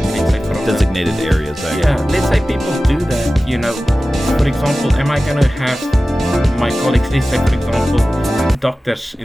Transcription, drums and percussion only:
0.04 open hi-hat loud
0.18 snare soft
0.18 closed hi-hat medium
0.29 kick loud
0.29 snare loud
0.29 closed hi-hat medium
0.44 closed hi-hat soft
0.54 open hi-hat medium
0.70 closed hi-hat medium
0.80 kick loud
0.80 closed hi-hat medium
0.95 closed hi-hat soft
1.06 open hi-hat medium
1.21 closed hi-hat medium
1.31 kick loud
1.31 snare loud
1.31 closed hi-hat medium
1.46 closed hi-hat soft
1.57 open hi-hat loud
1.72 closed hi-hat medium
1.82 kick loud
1.82 closed hi-hat medium
1.98 closed hi-hat soft
2.09 open hi-hat loud
2.24 closed hi-hat medium
2.34 kick loud
2.34 snare loud
2.34 closed hi-hat medium
2.49 closed hi-hat soft
2.60 open hi-hat loud
2.75 closed hi-hat medium
2.85 kick loud
2.85 closed hi-hat medium
3.00 closed hi-hat soft
3.11 open hi-hat loud
3.25 closed hi-hat medium
3.36 kick loud
3.36 snare loud
3.36 closed hi-hat medium
3.51 closed hi-hat soft
3.63 open hi-hat loud
3.77 closed hi-hat medium
3.88 kick loud
3.88 closed hi-hat medium
4.02 closed hi-hat soft
4.14 open hi-hat loud
4.28 snare soft
4.28 closed hi-hat medium
4.39 kick loud
4.39 snare loud
4.39 closed hi-hat medium
4.53 closed hi-hat soft
4.66 open hi-hat loud
4.80 closed hi-hat medium
4.90 kick loud
4.90 closed hi-hat medium
5.06 closed hi-hat soft
5.16 open hi-hat loud
5.30 closed hi-hat medium
5.41 kick loud
5.41 snare loud
5.41 closed hi-hat medium
5.57 closed hi-hat soft
5.67 open hi-hat loud
5.82 closed hi-hat medium
5.93 kick loud
5.93 closed hi-hat medium
6.08 closed hi-hat soft
6.20 open hi-hat loud
6.34 closed hi-hat medium
6.44 kick loud
6.44 snare loud
6.44 closed hi-hat medium
6.58 closed hi-hat soft
6.70 open hi-hat loud
6.84 closed hi-hat medium
6.95 kick loud
6.95 closed hi-hat medium
7.11 closed hi-hat soft
7.22 open hi-hat loud
7.36 closed hi-hat medium
7.47 kick loud
7.47 snare loud
7.47 closed hi-hat medium
7.62 closed hi-hat soft
7.73 open hi-hat loud
7.87 closed hi-hat medium
7.98 kick loud
7.98 closed hi-hat medium
7.98 shaker soft
8.13 closed hi-hat soft
8.24 open hi-hat loud
8.24 shaker medium
8.38 snare soft
8.38 closed hi-hat medium
8.38 shaker medium
8.50 kick loud
8.50 snare loud
8.50 closed hi-hat medium
8.50 shaker soft

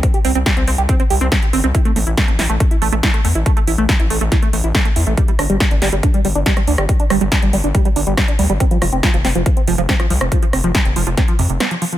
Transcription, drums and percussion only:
0.03 kick loud
0.03 closed hi-hat medium
0.14 closed hi-hat soft
0.25 open hi-hat loud
0.46 kick loud
0.46 snare loud
0.46 closed hi-hat medium
0.57 closed hi-hat soft
0.67 open hi-hat loud
0.78 closed hi-hat soft
0.89 kick loud
0.89 closed hi-hat medium
1.00 closed hi-hat soft
1.10 open hi-hat loud
1.21 closed hi-hat soft
1.32 kick loud
1.32 snare loud
1.32 closed hi-hat medium
1.43 closed hi-hat soft
1.53 open hi-hat loud
1.64 closed hi-hat soft
1.75 kick loud
1.75 closed hi-hat medium
1.85 closed hi-hat soft
1.96 open hi-hat loud
2.07 closed hi-hat soft
2.17 kick loud
2.17 snare loud
2.17 closed hi-hat medium
2.28 closed hi-hat soft
2.39 snare medium
2.39 open hi-hat loud
2.50 closed hi-hat soft
2.60 kick loud
2.60 closed hi-hat medium
2.71 closed hi-hat soft
2.82 open hi-hat loud
2.93 closed hi-hat soft
3.03 kick loud
3.03 snare loud
3.03 closed hi-hat medium
3.14 closed hi-hat soft
3.25 open hi-hat loud
3.35 closed hi-hat soft
3.46 kick loud
3.46 closed hi-hat medium
3.57 closed hi-hat soft
3.67 open hi-hat loud
3.78 closed hi-hat soft
3.89 kick loud
3.89 snare loud
3.89 closed hi-hat medium
4.00 closed hi-hat soft
4.10 open hi-hat loud
4.21 closed hi-hat soft
4.32 kick loud
4.32 snare medium
4.32 closed hi-hat medium
4.43 closed hi-hat soft
4.53 open hi-hat loud
4.64 closed hi-hat soft
4.75 kick loud
4.75 snare loud
4.75 closed hi-hat medium
4.85 closed hi-hat soft
4.96 open hi-hat loud
5.17 kick loud
5.17 closed hi-hat medium
5.28 closed hi-hat soft
5.39 cross-stick medium
5.39 open hi-hat loud
5.50 closed hi-hat soft
5.60 kick loud
5.60 snare loud
5.60 closed hi-hat medium
5.71 closed hi-hat soft
5.82 snare medium
5.82 open hi-hat loud
5.93 closed hi-hat soft
6.03 kick loud
6.03 closed hi-hat medium
6.14 closed hi-hat soft
6.25 open hi-hat loud
6.35 closed hi-hat soft
6.46 kick loud
6.46 snare loud
6.46 closed hi-hat medium
6.57 cross-stick medium
6.57 closed hi-hat soft
6.67 open hi-hat loud
6.78 cross-stick medium
6.78 closed hi-hat soft
6.89 kick loud
6.89 closed hi-hat medium
7.00 closed hi-hat soft
7.10 cross-stick medium
7.10 open hi-hat loud
7.21 closed hi-hat soft
7.32 kick loud
7.32 snare loud
7.32 closed hi-hat medium
7.42 closed hi-hat soft
7.53 open hi-hat loud
7.64 closed hi-hat soft
7.75 kick loud
7.75 closed hi-hat medium
7.85 closed hi-hat soft
7.96 open hi-hat medium
8.07 closed hi-hat soft
8.17 kick loud
8.17 cross-stick medium
8.17 snare loud
8.17 closed hi-hat medium
8.28 closed hi-hat soft
8.39 open hi-hat loud
8.50 closed hi-hat soft
8.60 kick loud
8.60 closed hi-hat medium
8.71 closed hi-hat soft
8.82 cross-stick medium
8.82 open hi-hat loud
8.92 closed hi-hat soft
9.03 kick loud
9.03 snare loud
9.03 closed hi-hat medium
9.14 closed hi-hat soft
9.25 snare medium
9.25 open hi-hat loud
9.35 closed hi-hat soft
9.46 kick loud
9.46 closed hi-hat medium
9.57 closed hi-hat soft
9.68 open hi-hat medium
9.89 kick loud
9.89 snare loud
9.89 closed hi-hat medium
10.00 cross-stick medium
10.00 closed hi-hat soft
10.10 open hi-hat medium
10.21 cross-stick medium
10.21 closed hi-hat soft
10.32 kick loud
10.32 closed hi-hat medium
10.43 closed hi-hat soft
10.53 cross-stick medium
10.53 open hi-hat loud
10.64 closed hi-hat soft
10.75 kick loud
10.75 snare loud
10.75 closed hi-hat medium
10.85 closed hi-hat soft
10.96 open hi-hat loud
11.07 closed hi-hat soft
11.17 kick loud
11.17 snare medium
11.17 closed hi-hat medium
11.28 closed hi-hat soft
11.39 open hi-hat medium
11.50 closed hi-hat soft
11.60 cross-stick medium
11.60 snare loud
11.60 closed hi-hat medium
11.71 closed hi-hat soft
11.82 open hi-hat loud
11.93 closed hi-hat soft

